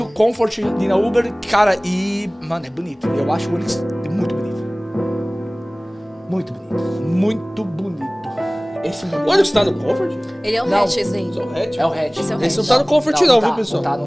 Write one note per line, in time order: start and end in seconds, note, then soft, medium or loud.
0.00 0.24 A4 medium
0.63 1.80 E2 medium
0.63 1.81 G#3 medium
0.63 1.82 B3 medium
0.63 1.82 D4 medium
0.68 1.83 F4 medium
3.03 3.51 A2 loud
3.03 3.51 F#3 medium
3.03 3.52 B3 loud
3.03 3.52 C4 medium
3.08 3.53 E4 loud
3.66 4.10 A2 medium
3.66 4.10 F#3 medium
3.66 4.11 B3 medium
3.66 4.12 C4 medium
3.71 4.12 E4 medium
4.18 4.82 A2 medium
4.18 4.83 F#3 medium
4.18 4.84 B3 medium
4.18 4.84 C4 medium
4.23 4.85 E4 medium
4.94 6.14 A2 medium
4.94 6.15 F#3 medium
4.94 6.16 B3 medium
4.94 6.16 C4 medium
4.99 6.17 E4 medium
6.70 7.88 A2 medium
6.70 7.89 F#3 medium
6.70 7.89 B3 medium
6.70 7.90 C4 medium
6.75 7.91 E4 medium
8.01 8.22 A5 medium
8.25 8.38 G5 medium
8.37 9.11 E4 medium
8.37 9.16 E5 loud
8.37 8.74 F#5 medium
8.76 9.11 D5 medium
9.13 9.81 D4 medium
9.13 9.86 D5 loud
9.53 11.03 A2 medium
9.53 11.03 F#3 medium
9.53 9.90 C4 medium
9.84 9.90 B4 medium
9.89 10.63 C4 medium
9.89 10.61 C5 medium
10.64 11.39 B3 medium
10.64 11.38 B4 medium
11.04 11.38 A2 soft
11.04 11.38 F#3 soft
11.04 11.39 C4 soft
11.40 12.15 B3 medium
11.40 12.19 B4 medium
12.16 13.28 D3 medium
12.16 13.28 F3 medium
12.16 13.28 G3 medium
12.16 13.28 C4 medium
12.16 13.27 G4 medium
13.70 14.06 C#3 medium
13.70 14.06 F3 medium
13.70 14.06 B3 medium